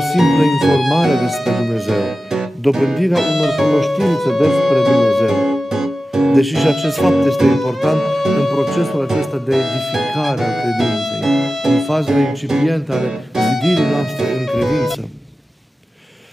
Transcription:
Already playing: F#5
0.18 F#2 C#3 E3 A#3 C#4 F#4 A#5
0.61 F#2 C#3 E3 A#3 C#4 F#4 G#5
1.03 B2 F#3 B3 D#4 F#4 F#5
1.33 D#5
1.46 B2 F#3 B3 D#4 F#4
1.75 D#5
1.88 B2 F#3 B3 D#4 F#4
2.31 B2 F#3 B3 D#4 F#4
2.73 E3 B3 D#4 G#4
3.15 E3 B3 D#4 G#4 E5
3.43 D#5
3.58 E3 B3 D#4 G#4 C#5
4.00 E3 B3 D#4 G#4 B4
4.29 C#5
4.43 F3 B3 C#4 G#4
4.85 F3 B3 C#4 G#4
5.28 F3 B3 C#4 G#4
5.71 F3 B3 C#4 G#4
6.13 F#2 C#3 E3 A#3 C#4 F#4
6.55 F#2 C#3 E3 A#3 C#4 F#4 E5
6.84 D#5
6.98 F#2 C#3 E3 A#3 C#4 F#4 C#5
7.39 F#2 C#3 E3 A#3 C#4 F#4 B4
7.68 C#5
7.82 B2 F#3 A3 D#4 F#4
8.25 B2 F#3 A3 D#4 F#4
8.67 B2 F#3 A3 D#4 F#4
9.09 B2 F#3 A3 D#4 F#4
9.51 E3 B3 D#4 G#4 E5
9.94 E3 B3 D#4 G#4 G#5
10.23 G#5
10.37 E3 B3 D#4 G#4 F#5
10.79 E3 B3 D#4 G#4 E5
11.22 C#3 E3 B3 C#4 G#4 E5
11.64 C#3 E3 B3 C#4 G#4
12.07 C#3 E3 B3 C#4 G#4
12.49 C#3 E3 B3 C#4 G#4
12.92 B2 F#3 A3 D#4 F#4
13.35 B2 F#3 A3 D#4 F#4 F#5
13.62 E5
13.76 B2 F#3 A3 D#4 F#4 D#5
14.19 B2 F#3 A3 D#4 F#4
14.47 C#5
14.61 E3 B3 D#4 G#4 B4
14.91 E5

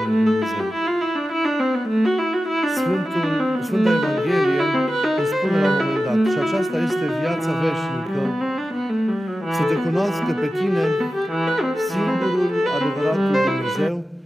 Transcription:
0.08 A3
0.26 A4
0.42 E4
0.59 G4
0.73 E4
0.87 F4
1.01 E4
1.15 D4
1.31 E4
1.45 D4
1.60 C4
1.74 B3
1.88 A3
2.05 F#4
2.18 E4
2.33 F#4
2.48 E4
2.63 D4
2.77 C4
2.93 D4
3.08 E4
3.23 D4
3.40 C4
3.55 B3
3.71 A3
3.86 B4
4.03 D#4
4.18 A4
4.29 G4
4.44 F#4
4.60 E4
4.74 C4
4.90 B4
5.04 D#4
5.18 A4
5.32 C5
5.48 G3
5.65 B4
5.80 E4
5.96 A4
6.10 A3
6.26 F#4
6.41 E4
6.57 F#4
6.72 B3
6.90 F#4
7.08 D#4
7.25 E4
7.41 E3
8.08 G3
8.25 B3
8.41 C4
8.58 D4
8.73 B3
8.89 A3
9.08 G3
9.27 F#3
9.44 E3
9.62 A4
9.77 B3
9.94 G4
10.07 E3
10.22 B3
10.38 A4
10.54 F#4
10.69 G4
10.83 A4
11.00 B3
11.14 G4
11.31 E3
11.48 B4
11.62 C4
11.76 A4
11.92 E3
12.07 C4
12.22 B4
12.37 G4
12.52 A4
12.66 B4
12.81 C4
12.98 A4
13.14 G3
13.34 C5
13.48 E4
13.63 B4
13.78 G3

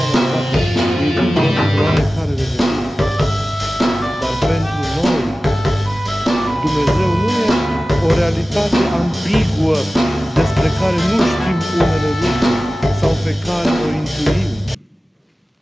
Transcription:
Already playing: C3 C4 C5
0.13 snare, open hi-hat
0.53 F2 F3 F4, kick, open hi-hat
0.75 snare
1.16 high tom
1.35 G2 G3 G4, mid tom
1.56 mid tom
1.77 floor tom
1.87 floor tom
1.96 G1, kick, open hi-hat
2.37 C2, open hi-hat
2.58 G1, snare, open hi-hat
2.99 G1 D5, kick, open hi-hat
3.19 G1 E5, kick, open hi-hat
3.60 G1, open hi-hat
3.80 G1, snare, open hi-hat
4.02 D5
4.22 B1 B4, open hi-hat
4.41 G1 A4, kick, open hi-hat
4.64 G4
4.83 C2, open hi-hat
5.03 G1, snare, open hi-hat
5.44 G1 A4, kick, open hi-hat
5.65 G1, kick, open hi-hat
5.87 B4
6.05 G1 E5, open hi-hat
6.25 G1 A4 B4 D5, snare, open hi-hat
6.48 B4
6.66 B1, open hi-hat
6.87 D2, kick, open hi-hat
7.27 G2, open hi-hat
7.48 D2, snare, open hi-hat
7.89 D2, kick, open hi-hat
8.10 D2, kick, open hi-hat
8.50 D2, open hi-hat
8.71 D2, snare, open hi-hat
9.12 F#2, open hi-hat
9.33 D2, kick, open hi-hat
9.73 G2, open hi-hat
9.94 D2, snare, open hi-hat
10.36 D2 E4 F#4 A4, kick, open hi-hat
10.56 D2, kick, open hi-hat
10.80 B4
10.96 D2 A4 C5 E5, open hi-hat
11.18 D2 D5, snare, open hi-hat
11.40 E4 F#4 A4
11.58 F#2, open hi-hat
11.80 G1, kick, open hi-hat
12.21 C2, snare, open hi-hat
12.41 G1, snare, open hi-hat
12.83 G1, kick, open hi-hat
13.03 G1, kick, open hi-hat
13.43 G1, open hi-hat
13.64 G1, snare, open hi-hat
14.04 B1, open hi-hat
14.26 G1, kick, open hi-hat
14.66 C2, open hi-hat

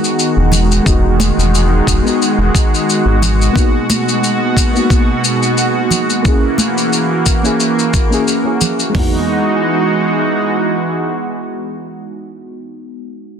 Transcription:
Already playing: D#3 G#3 B3 D#4 F#4
0.04 shaker
0.19 shaker
0.37 E1
0.52 low conga, shaker
0.72 shaker
0.83 E1 G#3 B3, kick, shaker
0.87 D#4 F#4
1.20 high conga, shaker
1.38 E1, shaker
1.55 shaker
1.87 E1, kick, shaker
2.03 G#3 B3 D#4, shaker
2.09 F#4
2.22 shaker
2.38 E1
2.55 kick, shaker
2.74 shaker
2.90 shaker
3.06 G#1
3.22 B2, low conga, shaker
3.42 shaker
3.53 A#3 B3, kick
3.57 D#4 F#4, shaker
3.90 high conga, shaker
4.09 shaker
4.24 shaker
4.57 kick, shaker
4.73 A#3 B3, shaker
4.77 D#4 F#4
4.90 kick, shaker
5.24 shaker
5.43 shaker
5.58 shaker
5.91 low conga, shaker
6.10 shaker
6.22 E3 A#3 C#4 E4, kick, shaker
6.28 G#4
6.58 high conga, shaker
6.78 shaker
6.93 shaker
7.26 kick, shaker
7.43 A#3 C#4 E4 G#4, shaker
7.60 shaker
7.79 shaker
7.94 kick, shaker
8.10 A#3 C#4 E4 G#4, shaker
8.28 shaker
8.44 A#3 C#4 E4 G#4
8.61 low conga, shaker
8.79 shaker
8.90 G#3 B3
8.95 E3 G#3 D#4 F#4, kick, floor tom, open hi-hat
8.99 F#4

